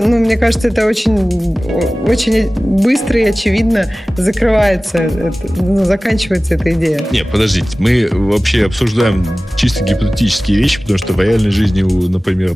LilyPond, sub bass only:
\new Staff \with { instrumentName = "Sub bass" } { \clef bass \time 4/4 \key cis \dorian \tempo 4 = 119 r8 cis,8 r16 cis,16 r8 cis,8 r16 gis,,16 r8 cis,16 r16 | r8 gis,,8 r16 gis,,16 r8 gis,,8 r16 dis,16 r8 gis,,16 r16 | r8 gis,,8 r16 gis,,16 r8 gis,,8 r16 dis,16 r8 gis,,16 r16 | r8 cis,8 r16 cis,16 r8 cis,8 r16 gis,,16 r8 cis,16 r16 |
r8 cis,8 r16 cis,16 r8 cis,16 r8 gis,,8 r16 gis,,8 | r8 gis,,8 r16 gis,,16 r8 gis,,8 r16 dis,16 r8 gis,,16 r16 | }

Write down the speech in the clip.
ну, мне кажется, это очень, очень быстро и очевидно закрывается, это, ну, заканчивается эта идея. Не, подождите, мы вообще обсуждаем чисто гипотетические вещи, потому что в реальной жизни, например,